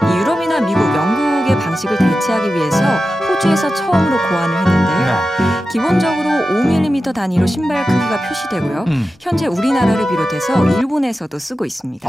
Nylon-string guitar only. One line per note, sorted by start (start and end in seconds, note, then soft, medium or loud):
0.01 0.10 A2 medium
0.01 0.11 E3 medium
0.01 0.11 A3 medium
0.01 0.11 C#4 medium
0.01 0.11 E4 medium
0.75 0.92 A2 medium
0.75 0.92 D3 medium
0.75 0.93 A3 medium
0.75 0.92 D4 medium
0.75 0.93 F#4 medium
1.49 1.57 A2 medium
1.49 1.58 D3 medium
1.49 1.57 A3 medium
1.49 1.58 D4 medium
1.49 1.58 F#4 medium
1.99 2.07 B2 medium
1.99 2.07 F#3 medium
1.99 2.07 B3 medium
1.99 2.08 D4 medium
1.99 2.08 F#4 medium
2.71 2.87 C#3 medium
2.71 2.87 E3 medium
2.71 2.88 G3 medium
2.71 2.88 C#4 medium
2.71 2.88 E4 medium
3.43 3.52 C#3 medium
3.43 3.52 E3 medium
3.43 3.52 G3 medium
3.43 3.52 C#4 medium
3.43 3.52 E4 medium
3.92 4.01 F#2 medium
3.92 4.01 C#3 medium
3.92 4.01 F#3 medium
3.92 4.01 A#3 medium
3.92 4.01 C#4 medium
3.92 4.02 F#4 medium
4.65 4.82 F#2 medium
4.65 4.82 C#3 medium
4.65 4.82 F#3 medium
4.65 4.83 A#3 medium
4.65 4.83 C#4 medium
4.65 4.83 F#4 medium
5.38 5.48 F#2 medium
5.38 5.48 C#3 medium
5.38 5.48 F#3 medium
5.38 5.48 A#3 medium
5.38 5.48 C#4 medium
5.38 5.48 F#4 medium
5.89 5.98 B2 medium
5.89 5.98 F#3 medium
5.89 5.98 B3 medium
5.89 5.98 D4 medium
5.89 5.99 F#4 medium
6.63 6.80 F#2 medium
6.63 6.80 C#3 medium
6.63 6.80 F#3 medium
6.63 6.81 A#3 medium
6.63 6.81 C#4 medium
6.63 6.81 F#4 medium
7.36 7.46 F#2 medium
7.36 7.46 C#3 medium
7.36 7.46 F#3 medium
7.36 7.46 A#3 medium
7.36 7.46 C#4 medium
7.36 7.46 F#4 medium
7.87 7.96 B2 medium
7.87 7.96 F#3 medium
7.87 7.96 B3 medium
7.87 7.96 D4 medium
7.87 7.96 F#4 medium
8.59 8.76 D3 medium
8.59 8.77 A3 medium
8.59 8.77 D4 medium
8.59 8.77 E4 medium
9.32 9.41 D3 medium
9.32 9.41 A3 medium
9.32 9.41 D4 medium
9.32 9.42 E4 medium
9.80 9.89 E2 medium
9.80 9.89 B2 medium
9.80 9.90 E3 medium
9.80 9.90 G3 medium
9.80 9.90 B3 medium
9.80 9.90 E4 medium
10.55 10.71 F#2 medium
10.55 10.71 B2 medium
10.55 10.71 F#3 medium
10.55 10.71 B3 medium
10.55 10.71 D4 medium
10.55 10.71 F#4 medium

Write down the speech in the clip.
이 유럽이나 미국, 영국의 방식을 대체하기 위해서 호주에서 처음으로 고안을 했는데요. 네. 기본적으로 5mm 단위로 신발 크기가 표시되고요. 음. 현재 우리나라를 비롯해서 일본에서도 쓰고 있습니다.